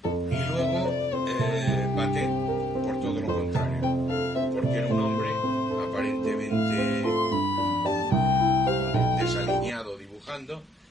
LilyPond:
<<
  \new Staff \with { instrumentName = "Violin" } { \time 6/8 \key f \major \tempo 4. = 74 a'8 f''8 e''8 d''8 c''8 a'8 | g'2~ g'8 r8 | c''8 a''8 g''8 f''8 e''8 d''8 | c''2~ c''8 r8 |
\key g \mixolydian f''4 c'''8 b''4 a''8 | g''4 f''8 g''8 f''8 g''8 | }
  \new Staff \with { instrumentName = "Grand piano" } { \time 6/8 \key f \major f,8 c8 c'8 c''8 c'8 c8 | c,8 g,8 c'8 bes'8 c'8 g,8 | f,8 c8 c'8 a'8 c'8 c8 | a,8 a8 c'8 a'8 c'8 a8 |
\key g \mixolydian a,8 c'8 <f' a'>8 g,8 d'8 <g' d''>8 | c,8 e'8 <g' c''>8 b,,8 f'8 <g' d''>8 | }
>>